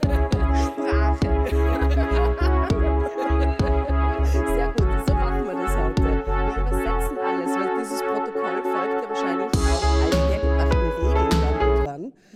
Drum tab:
CC |--------|--------|--------|--------|
SD |--------|--------|--------|--------|
BD |oo--o---|-o--o---|oo--o---|--------|

CC |x-------|
SD |--o---o-|
BD |o---o---|